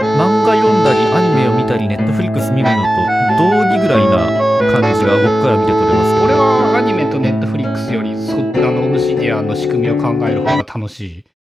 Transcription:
0.00 0.65 A2 medium
0.00 0.68 E3 medium
0.00 0.89 C#4 medium
0.00 0.43 E4 soft
0.00 0.66 G4 medium
0.00 1.94 A4 medium
0.43 0.66 E4 medium
0.66 1.32 A2 medium
0.66 0.86 E4 medium
0.86 3.28 G4 medium
1.07 1.73 E4 soft
1.32 1.98 A2 medium
1.32 2.38 C#4 medium
1.74 3.04 E4 soft
1.98 2.59 A2 medium
2.38 3.32 C#4 medium
2.60 3.28 A2 medium
2.65 2.71 E5 medium
2.65 2.72 G5 medium
2.65 2.87 B5 loud
2.85 3.10 A5 medium
3.05 3.70 E4 medium
3.05 3.31 F#5 medium
3.28 3.94 A2 medium
3.28 5.88 G4 medium
3.28 3.54 A5 medium
3.53 3.77 F#5 medium
3.70 4.35 E4 medium
3.75 3.97 E5 medium
3.95 4.59 A2 medium
3.95 5.00 C#4 medium
3.95 4.16 C#5 medium
4.17 4.42 E5 medium
4.36 5.66 E4 medium
4.41 4.62 C#5 medium
4.60 5.22 A2 medium
4.60 4.81 B4 medium
4.82 4.91 D4 medium
4.82 4.91 F#4 medium
4.82 5.07 A4 medium
5.01 5.88 C#4 medium
5.06 5.29 B4 medium
5.24 5.90 A2 medium
5.24 5.46 A4 medium
5.47 7.39 A4 medium
5.67 5.88 E4 medium
5.91 6.56 A2 medium
5.91 8.50 G4 medium
6.33 6.98 E4 medium
6.58 7.22 A2 medium
6.58 7.62 C#4 medium
7.01 8.27 E4 medium
7.23 7.87 A2 medium
7.63 8.50 C#4 medium
7.88 8.53 A2 medium
8.28 8.49 E4 medium
8.54 9.16 D3 medium
8.54 10.61 F#3 medium
8.54 9.17 C4 medium
8.54 8.93 F#4 medium
8.54 10.61 A4 medium
8.93 9.61 F#4 medium
9.16 9.84 D3 medium
9.16 10.24 C4 medium
9.62 10.61 F#4 soft
9.84 10.47 D3 medium
10.26 10.61 C4 medium
10.47 10.61 D3 medium
10.47 10.54 E5 medium
10.47 10.54 G5 medium
10.47 10.61 B5 loud

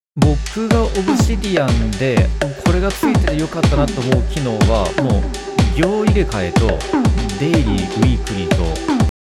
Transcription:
0.22 9.09 E4 medium
0.22 9.09 G4 medium
0.22 kick loud
0.22 ride medium
0.46 ride medium
0.62 9.09 B4 medium
0.71 kick loud
0.71 snare loud
0.71 ride medium
0.71 percussion blips medium
0.84 snare soft
0.95 ride medium
1.08 snare soft
1.08 high tom medium
1.19 kick loud
1.19 ride medium
1.26 9.09 G5 medium
1.44 ride medium
1.57 percussion blips medium
1.68 kick loud
1.68 snare loud
1.68 ride medium
1.93 ride medium
2.17 kick loud
2.17 ride medium
2.41 ride medium
2.41 percussion blips medium
2.66 kick loud
2.66 snare loud
2.66 ride medium
2.90 snare medium
2.90 ride medium
3.03 high tom medium
3.15 kick loud
3.15 ride medium
3.27 snare medium
3.27 percussion blips medium
3.39 ride medium
3.63 kick loud
3.63 snare loud
3.63 ride medium
3.76 high tom soft
3.88 ride medium
4.01 snare soft
4.12 kick loud
4.12 ride medium
4.12 percussion blips medium
4.37 ride medium
4.61 kick loud
4.61 snare loud
4.61 ride medium
4.74 snare soft
4.85 ride medium
4.98 snare soft
4.98 high tom medium
4.98 percussion blips medium
5.10 kick loud
5.10 ride medium
5.34 ride medium
5.59 kick loud
5.59 snare loud
5.59 ride medium
5.83 ride medium
5.83 percussion blips medium
6.07 kick loud
6.07 ride medium
6.32 ride medium
6.56 kick loud
6.56 snare loud
6.56 ride medium
6.69 percussion blips medium
6.81 snare medium
6.81 ride medium
6.93 high tom medium
7.05 kick loud
7.05 ride medium
7.18 snare medium
7.29 ride medium
7.54 kick loud
7.54 snare loud
7.54 ride medium
7.54 percussion blips medium
7.66 high tom medium
7.78 ride medium
7.91 snare soft
8.02 kick loud
8.02 ride medium
8.27 ride medium
8.51 kick loud
8.51 snare loud
8.51 ride medium
8.51 percussion blips medium
8.64 snare soft
8.76 ride medium
8.88 snare soft
8.88 high tom medium
9.00 kick loud
9.00 ride medium

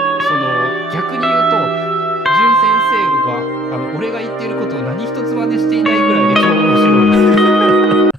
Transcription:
0.00 2.28 E3 medium
0.00 2.27 D4 medium
0.00 2.28 F#4 medium
0.00 3.50 G4 medium
0.00 0.43 B4 medium
0.00 0.20 C#5 medium
0.00 2.27 E5 medium
0.00 0.42 F#5 medium
0.20 1.23 D5 medium
1.23 2.25 E5 medium
2.26 5.35 C3 medium
2.26 3.25 C5 medium
2.47 8.11 D#4 medium
2.47 8.11 A#4 medium
2.59 5.34 C4 medium
3.27 5.34 D5 medium
5.35 8.11 G#3 medium
5.60 8.11 B4 medium
5.80 8.11 F#4 medium
5.86 6.36 C#5 loud
6.36 6.42 D#5 medium
6.43 6.49 C#5 medium
6.52 7.36 D#5 medium
7.37 8.11 D#5 medium

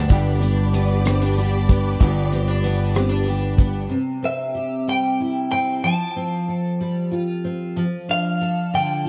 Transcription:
0.00 0.73 B3 medium
0.00 0.40 D4 medium
0.00 0.10 G4 medium
0.09 1.96 G1 loud
0.09 0.41 G2 medium
0.09 1.98 G2 medium
0.09 0.41 D3 medium
0.09 0.41 G3 medium
0.09 0.41 B3 medium
0.09 0.41 D4 medium
0.09 0.40 G4 medium
0.09 1.37 G4 medium
0.09 3.88 G4 medium
0.09 3.88 D5 medium
0.09 3.88 B5 medium
0.09 3.88 D6 medium
0.09 kick loud
0.09 closed hi-hat medium
0.41 0.72 G3 soft
0.41 0.72 B3 medium
0.41 1.04 D4 medium
0.41 0.73 D4 medium
0.41 0.73 G4 medium
0.41 closed hi-hat soft
0.73 1.04 G3 medium
0.73 1.67 B3 medium
0.73 1.04 B3 medium
0.73 1.04 D4 medium
0.73 1.04 G4 medium
0.73 closed hi-hat medium
1.04 1.38 G2 medium
1.04 1.38 D3 medium
1.04 1.36 G3 medium
1.04 1.36 B3 medium
1.04 1.22 C4 medium
1.04 1.37 D4 medium
1.04 1.37 G4 medium
1.04 cross-stick medium
1.04 closed hi-hat medium
1.22 2.31 D4 soft
1.37 1.69 G3 medium
1.37 1.69 B3 medium
1.37 1.68 D4 medium
1.37 2.00 G4 medium
1.37 1.67 G4 medium
1.37 closed hi-hat soft
1.69 1.99 G3 soft
1.69 2.62 B3 soft
1.69 1.99 B3 soft
1.69 2.00 D4 soft
1.69 2.00 G4 medium
1.69 kick medium
1.69 closed hi-hat medium
2.00 3.87 G1 loud
2.00 2.31 G2 medium
2.00 3.91 G2 medium
2.00 2.32 D3 medium
2.00 2.32 G3 medium
2.00 2.31 B3 medium
2.00 2.31 D4 medium
2.00 3.25 G4 medium
2.00 2.30 G4 medium
2.00 kick loud
2.00 closed hi-hat medium
2.31 2.62 G3 soft
2.31 2.62 B3 medium
2.31 2.48 C4 medium
2.31 2.63 D4 soft
2.31 2.63 G4 medium
2.31 closed hi-hat soft
2.48 2.94 D4 soft
2.63 2.95 G3 soft
2.63 3.56 B3 medium
2.63 2.95 B3 medium
2.63 2.95 D4 medium
2.63 2.94 G4 medium
2.63 closed hi-hat medium
2.94 3.28 G2 medium
2.94 3.28 D3 medium
2.94 3.26 G3 medium
2.94 3.27 B3 medium
2.94 3.09 C4 soft
2.94 3.27 D4 medium
2.94 3.27 G4 medium
2.94 cross-stick medium
2.94 closed hi-hat medium
3.09 3.97 D4 soft
3.26 3.59 G3 soft
3.26 3.59 B3 soft
3.26 3.58 D4 soft
3.26 4.54 G4 soft
3.26 3.57 G4 medium
3.26 closed hi-hat soft
3.57 3.92 G3 soft
3.57 3.97 B3 soft
3.57 3.92 B3 soft
3.57 3.91 D4 soft
3.57 3.91 G4 soft
3.57 kick medium
3.57 closed hi-hat medium
3.89 5.83 C3 medium
4.22 5.52 C4 soft
4.22 4.89 E5 medium
4.55 5.91 G4 soft
4.88 5.91 G3 soft
4.88 5.50 G5 medium
5.20 5.91 E4 soft
5.52 5.91 C4 soft
5.52 5.84 G5 medium
5.83 7.75 F3 medium
5.83 6.53 A5 medium
6.16 7.43 C4 soft
6.48 8.41 A4 soft
6.81 7.84 G3 soft
7.11 7.83 F4 soft
7.44 7.83 C4 soft
7.76 9.08 F3 medium
8.09 9.08 D4 soft
8.09 8.75 F5 medium
8.41 9.08 A4 medium
8.73 9.08 D3 medium
8.73 9.08 G5 medium
9.05 9.08 F4 soft

